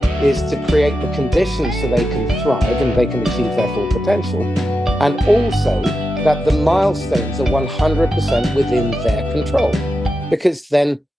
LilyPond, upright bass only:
\new Staff \with { instrumentName = "Upright bass" } { \clef bass \time 4/4 \key g \lydian \tempo 4 = 93 d,8 d,8 d,4 a,,2 | b,,8 b,,8 b,,4 fis,2 | g,,8 g,,8 g,,4 d,2 | g,,8 g,,8 g,,4 d,2 | }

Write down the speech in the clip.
is to create the conditions so they can thrive and they can achieve their full potential. And also that the milestones are 100% within their control, because then